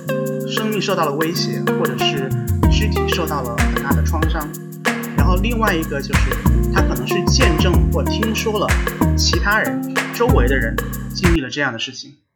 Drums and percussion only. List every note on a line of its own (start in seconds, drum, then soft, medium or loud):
0.08 shaker medium
0.26 shaker medium
0.40 shaker medium
0.57 cross-stick medium
0.57 shaker medium
0.72 shaker medium
0.89 shaker medium
1.03 shaker medium
1.21 cross-stick medium
1.21 shaker loud
1.36 shaker medium
1.53 shaker medium
1.67 cross-stick medium
1.67 shaker medium
1.85 cross-stick medium
1.85 shaker medium
1.99 high tom soft
1.99 shaker medium
2.17 mid tom medium
2.17 shaker medium
2.31 mid tom medium
2.31 shaker medium
2.48 floor tom medium
2.48 shaker medium
2.63 kick loud
2.63 shaker medium
2.81 shaker medium
2.96 shaker medium
3.12 cross-stick medium
3.12 shaker medium
3.27 shaker medium
3.45 shaker medium
3.58 kick medium
3.58 clap medium
3.58 shaker medium
3.76 cross-stick loud
3.76 shaker loud
3.91 shaker medium
4.08 shaker medium
4.22 kick medium
4.22 cross-stick loud
4.22 shaker medium
4.41 shaker medium
4.54 shaker medium
4.72 shaker medium
4.86 cross-stick medium
4.86 clap medium
4.86 shaker medium
5.03 shaker medium
5.18 kick loud
5.18 shaker medium
5.37 shaker medium
5.51 shaker medium
5.67 cross-stick medium
5.67 shaker medium
5.82 shaker medium
6.00 shaker medium
6.13 kick medium
6.13 clap medium
6.13 shaker medium
6.31 cross-stick medium
6.31 shaker loud
6.46 kick medium
6.46 shaker medium
6.63 shaker medium
6.78 kick medium
6.78 cross-stick medium
6.78 shaker medium
6.96 shaker medium
7.09 shaker medium
7.27 shaker medium
7.41 kick medium
7.41 cross-stick medium
7.41 clap loud
7.41 shaker medium
7.58 shaker medium
7.74 kick loud
7.74 shaker medium
7.92 shaker medium
8.06 shaker medium
8.23 cross-stick loud
8.23 shaker medium
8.38 shaker medium
8.55 shaker medium
8.69 kick medium
8.69 clap medium
8.69 shaker medium
8.87 cross-stick medium
8.87 shaker loud
9.02 shaker medium
9.19 shaker soft
9.33 kick medium
9.33 cross-stick loud
9.33 shaker medium
9.51 shaker medium
9.65 shaker medium
9.83 shaker medium
9.97 cross-stick medium
9.97 clap medium
9.97 shaker medium
10.14 shaker medium
10.29 kick loud
10.29 shaker medium
10.47 shaker medium
10.61 shaker medium
10.78 cross-stick medium
10.78 shaker medium
10.93 shaker medium
11.10 shaker medium
11.24 kick medium
11.24 clap medium
11.24 shaker medium